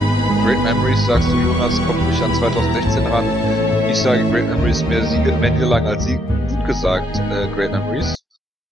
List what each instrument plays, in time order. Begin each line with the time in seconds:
Already playing: double bass section G#1, cello section G#2, ambient pad D#3 B3 G#4 B4, viola section B3 D#4, violin section G#4 B4 B5
0.01 analog synth bass G#2, synth pluck B3
0.29 analog synth bass G#2, synth pluck G#3
0.58 analog synth bass G#2, synth pluck B3
0.86 analog synth bass G#2, synth pluck B3
1.14 double bass section E1, cello section E2, analog synth bass E2, ambient pad E3 G4, synth pluck E3, viola section E4, violin section G4 C#6, taiko
1.43 analog synth bass E2, synth pluck G3
1.72 analog synth bass E2, synth pluck G3
2.00 analog synth bass E2, synth pluck E3, violin section B5
2.30 analog synth bass E2, synth pluck G3
2.58 analog synth bass E2, synth pluck G3, violin section A#5
2.85 double bass section A1, cello section A2, analog synth bass A2, viola section A3, ambient pad A3 A4 C#5, synth pluck A3, violin section A4 C#5 A5, taiko
3.15 analog synth bass A2, synth pluck C#4
3.44 analog synth bass A2, synth pluck C#4
3.72 analog synth bass A2, synth pluck A3, violin section E5
4.01 analog synth bass A2, synth pluck C#4
4.30 analog synth bass A2, synth pluck C#4
4.57 analog synth bass D#2, cello section D#2, double bass section D#2, ambient pad D#3 A#3 G4 D#5, synth pluck D#3, viola section A#3 D#4, violin section G4 A#4 D#5, taiko
4.87 analog synth bass D#2, synth pluck G3
5.15 analog synth bass D#2, synth pluck G3
5.43 analog synth bass D#2, synth pluck D#3, taiko low-mid
5.72 analog synth bass D#2, synth pluck G3, taiko low-mid
6.00 analog synth bass D#2, synth pluck G3, taiko low
6.28 double bass section G#1, analog synth bass G#2, cello section G#2, ambient pad D#3 B3 G#4 D#5, synth pluck G#3, viola section B3 D#4, violin section G#4 G#5, taiko, sub drop
6.57 double bass section G#1, cello section G#2, analog synth bass G#2, viola section A#3, synth pluck B3
6.86 double bass section G#1, analog synth bass G#2, cello section G#2, viola section B3, synth pluck G#4
7.14 double bass section G#1, cello section G#2, analog synth bass G#2, synth pluck G#3, viola section B3
7.43 double bass section G#1, analog synth bass G#2, cello section G#2, viola section A#3, synth pluck G#4
7.71 double bass section G#1, cello section G#2, analog synth bass G#2, synth pluck B3, viola section B3
7.99 double bass section E1, cello section E2, analog synth bass E2, synth pluck E3, ambient pad E3 G4 B4, viola section B3 E4, violin section B4 G5